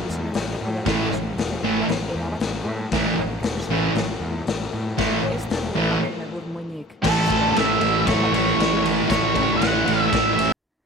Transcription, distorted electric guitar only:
0.86 1.07 A2 medium
0.86 1.07 E3 medium
0.86 1.07 A3 loud
1.64 1.84 A2 medium
1.64 1.85 E3 medium
1.64 1.85 A3 loud
2.92 3.13 A2 medium
2.92 3.13 E3 medium
2.92 3.14 A3 loud
3.70 3.91 A2 loud
3.70 3.91 E3 loud
3.70 3.91 A3 loud
4.98 5.19 A2 medium
4.98 5.19 E3 medium
4.98 5.19 A3 loud
5.75 5.96 A2 medium
5.75 5.97 E3 medium
5.75 5.97 A3 loud
7.03 7.54 A2 medium
7.03 7.31 E3 loud
7.03 7.27 A3 medium
7.28 7.56 E3 medium
7.28 7.58 A3 medium
7.55 7.83 A2 medium
7.55 7.81 E3 medium
7.55 7.80 A3 medium
7.80 8.05 A2 medium
7.80 8.06 E3 medium
7.80 8.09 A3 medium
8.06 8.56 A2 medium
8.06 8.34 E3 medium
8.06 8.32 A3 medium
8.32 8.57 E3 medium
8.32 8.60 A3 medium
8.57 9.06 A2 medium
8.57 8.84 E3 loud
8.57 8.82 A3 medium
8.82 9.09 E3 medium
8.82 9.11 A3 medium
9.07 9.58 A2 loud
9.07 9.35 E3 medium
9.07 9.33 A3 loud
9.33 9.60 E3 medium
9.33 9.63 A3 medium
9.59 9.87 A2 medium
9.59 9.86 E3 medium
9.59 9.84 A3 medium
9.86 10.10 A2 medium
9.86 10.12 E3 medium
9.86 10.13 A3 loud
10.11 10.52 A2 medium
10.11 10.38 E3 medium
10.11 10.35 A3 medium
10.36 10.52 E3 medium
10.36 10.52 A3 medium

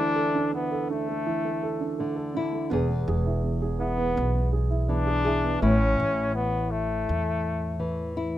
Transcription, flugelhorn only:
0.00 0.53 D4 loud
0.54 0.87 B3 medium
0.91 2.32 A3 medium
3.80 4.49 B3 loud
4.90 5.59 D4 loud
5.62 6.31 C#4 loud
6.34 6.72 B3 loud
6.71 8.17 A3 medium

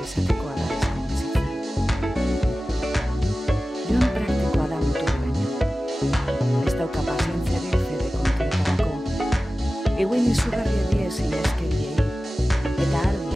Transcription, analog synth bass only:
0.03 0.15 F#1 soft
0.17 0.27 F#1 loud
0.30 0.40 F#1 loud
0.56 0.67 E1 medium
0.71 0.81 F#1 soft
0.83 1.11 F#1 medium
1.10 1.20 C#2 medium
1.35 1.46 C#2 medium
1.77 2.11 F#1 medium
2.16 2.36 B1 medium
2.43 2.53 B1 medium
2.69 2.79 A1 medium
2.95 3.24 B1 medium
3.22 3.32 G#2 medium
3.48 3.59 G#2 medium
3.89 4.23 B1 loud
4.28 4.48 C#2 medium
4.54 4.65 C#2 loud
4.81 4.92 B1 medium
5.08 5.36 C#2 medium
5.35 5.45 G#2 medium
5.61 5.71 G#2 medium
6.02 6.35 C#2 loud
6.41 6.60 B2 medium
6.67 6.78 A1 medium
6.94 7.04 F#1 medium
7.20 7.48 A1 medium
7.47 7.57 F#2 medium
7.73 7.83 F#2 medium
8.14 8.48 A1 loud
8.53 8.63 F#2 medium
8.67 8.76 F#2 medium
8.79 8.90 F#1 loud
9.06 9.16 E1 medium
9.20 9.30 F#1 soft
9.33 9.60 F#1 medium
9.59 9.69 C#2 medium
9.86 9.96 C#2 medium
10.26 10.60 F#1 loud
10.65 10.85 B1 medium
10.92 11.02 B1 loud
11.18 11.29 A1 medium
11.45 11.73 B1 medium
11.71 11.82 G#2 medium
11.98 12.08 G#2 medium
12.39 12.72 B1 loud
12.78 12.98 C#2 medium
13.04 13.15 C#2 medium
13.31 13.34 B1 medium

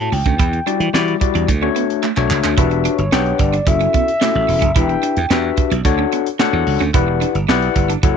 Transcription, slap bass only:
0.12 0.22 C#2 medium
0.26 0.35 D2 medium
0.39 0.59 E2 medium
0.80 0.90 E3 loud
0.94 1.13 E3 loud
1.35 1.45 E2 medium
1.49 1.68 D2 loud
2.17 2.27 B1 medium
2.30 2.40 C#2 medium
2.44 2.54 D2 medium
2.58 2.87 E1 loud
2.98 3.08 G1 loud
3.12 3.32 B1 loud
3.39 3.59 G1 medium
3.67 3.86 F#1 loud
4.35 4.45 A1 medium
4.49 4.58 E1 loud
4.62 4.72 F#1 medium
4.76 4.95 E1 medium
5.17 5.27 E2 medium
5.30 5.50 E2 loud
5.71 5.81 B1 medium
5.85 6.04 D2 loud
6.53 6.63 E2 medium
6.67 6.76 C#2 medium
6.80 6.90 D2 medium
6.94 7.23 E1 medium
7.35 7.45 G1 loud
7.48 7.68 B1 loud
7.76 7.95 G1 medium
8.03 8.16 F#1 loud

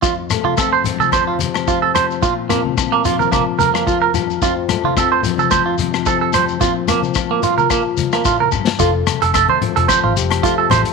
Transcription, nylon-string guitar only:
0.02 2.22 F2 medium
0.02 muted nylon-string guitar stroke medium
0.32 2.20 A3 medium
0.58 1.95 C4 medium
0.86 3.04 F3 medium
1.40 2.19 C3 medium
1.69 2.22 C5 medium
1.96 2.52 C4 medium
2.22 3.59 A#2 medium
2.22 2.79 F4 medium
2.52 4.42 C4 medium
2.79 muted nylon-string guitar stroke medium
3.05 5.24 F3 medium
3.60 4.40 F2 medium
3.88 4.14 F4 medium
4.15 6.07 F4 medium
4.41 6.61 F2 medium
4.41 4.97 C4 medium
4.69 6.58 A3 medium
4.97 6.35 C4 medium
5.25 6.61 F3 medium
5.79 6.58 C3 medium
6.07 6.63 C5 medium
6.35 6.61 C4 soft
6.61 7.98 A#2 medium
6.61 7.42 F3 medium
6.61 6.88 C4 medium
6.61 7.15 F4 medium
6.89 8.77 C4 soft
7.16 8.79 F4 medium
7.43 8.77 F3 medium
7.98 8.24 F2 soft
8.24 8.51 A2 medium
8.52 8.79 G2 medium
8.79 10.93 F2 medium
8.79 9.61 A4 medium
9.35 10.43 A3 medium
9.62 10.93 F3 medium
9.62 10.17 C5 medium
9.89 10.93 C4 medium
10.16 10.93 C3 medium
10.16 10.93 G4 medium
10.45 10.93 A3 medium

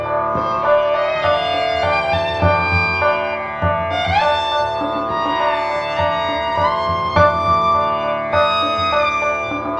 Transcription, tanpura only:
0.00 1.70 D2 medium
0.00 2.28 A2 medium
0.00 0.55 D3 medium
0.55 1.14 D3 medium
1.14 2.86 D3 medium
1.71 4.01 D2 medium
2.28 4.59 A2 medium
2.86 3.45 D3 medium
3.45 5.17 D3 medium
4.02 6.31 D2 medium
4.59 6.88 A2 medium
5.17 5.74 D3 medium
5.74 7.71 D3 medium
6.32 8.87 D2 medium
6.88 7.14 A2 medium
7.14 9.42 A2 medium
7.71 8.29 D3 medium
8.29 9.80 D3 medium
8.87 9.80 D2 medium
9.42 9.80 A2 medium

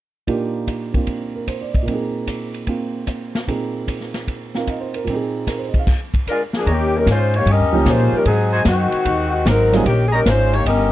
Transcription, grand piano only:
0.27 1.81 A#2 soft
0.27 0.91 A#3 soft
0.27 0.94 D4 soft
0.27 1.88 D#4 soft
0.27 0.95 F4 soft
0.27 1.88 G4 medium
0.93 1.84 A#3 soft
0.93 1.87 C4 soft
0.93 1.88 D4 soft
0.93 1.88 F4 soft
1.35 1.56 A#4 soft
1.48 1.73 C5 soft
1.61 1.82 D5 soft
1.74 1.95 D#5 soft
1.82 3.45 A#2 soft
1.82 2.65 A#3 soft
1.88 2.67 C4 soft
1.88 3.47 D#4 soft
1.94 3.47 G#4 soft
2.66 3.46 A#3 soft
2.66 3.47 C4 soft
2.66 3.48 F4 soft
3.48 5.03 A#2 soft
3.48 5.05 A#3 soft
3.48 4.53 C4 soft
3.48 4.54 D#4 soft
3.48 5.08 G#4 soft
4.55 5.07 C4 soft
4.55 5.08 D#4 soft
4.55 5.08 F4 soft
4.55 4.94 A#4 soft
4.55 4.75 F5 soft
4.68 4.92 D#5 soft
4.80 5.01 C5 soft
4.95 5.15 A#4 soft
5.04 5.85 A#2 soft
5.04 5.87 A#3 soft
5.10 5.88 C4 soft
5.10 5.89 D#4 soft
5.15 5.91 G#4 medium
5.48 5.66 A#4 soft
5.58 5.75 C5 soft
5.69 5.80 D#5 soft
5.79 5.92 F5 soft
7.73 8.23 F3 medium
7.73 8.23 A#3 medium
7.73 8.24 C#4 medium
7.73 8.24 D#4 medium
7.73 8.24 G4 medium
9.72 9.84 G3 medium
9.72 9.84 A#3 medium
9.72 9.84 C#4 medium
9.72 9.84 D#4 medium
9.72 9.85 F4 medium

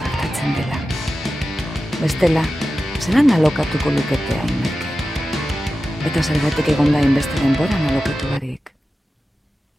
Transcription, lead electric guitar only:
0.03 0.13 C6 loud
0.13 0.21 A#5 medium
0.21 0.30 A5 medium
0.29 0.38 G5 medium
0.38 0.46 E5 medium
0.47 0.55 G5 loud
0.55 0.80 F5 medium
6.52 6.88 C5 loud
6.86 7.34 D5 loud
7.37 7.52 E5 medium
7.53 7.70 E5 loud
7.71 8.06 E5 loud
8.05 8.37 C5 loud

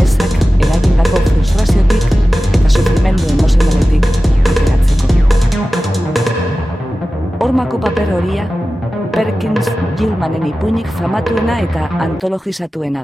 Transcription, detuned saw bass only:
0.10 0.18 F1 medium
0.20 0.29 F1 loud
0.31 0.39 F1 loud
0.52 0.61 F2 medium
0.63 0.71 F1 loud
0.73 0.82 F1 medium
0.95 1.03 F1 medium
1.05 1.14 F2 loud
1.16 1.25 F1 medium
1.37 1.46 F1 medium
1.48 1.57 F1 loud
1.59 1.67 F1 medium
1.80 1.88 F1 medium
1.90 1.99 F1 loud
2.01 2.10 F1 medium
2.22 2.31 F2 medium
2.33 2.42 F1 loud
2.44 2.52 F1 medium
2.65 2.73 F1 medium
2.75 2.84 F2 loud
2.86 2.95 F1 medium
3.08 3.16 F1 medium
3.18 3.27 F1 loud
3.29 3.37 F1 medium
3.50 3.59 F1 medium
3.61 3.69 F1 loud
3.71 3.80 F1 medium
3.93 4.01 F2 medium
4.03 4.12 F1 loud
4.14 4.22 F1 medium
4.35 4.44 F1 medium
4.46 4.54 F2 loud
4.56 4.65 F1 medium
4.78 4.86 F1 medium
4.88 4.97 F1 loud
4.99 5.08 F1 medium
5.20 5.29 F1 medium
5.31 5.40 F1 loud
5.42 5.50 F1 medium

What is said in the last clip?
ezak eragindako frustraziotik eta sufrimendu emozionaletik ateratzeko. Hormako paper horia, Perkins Gilmanen ipuinik famatuena eta antologizatuena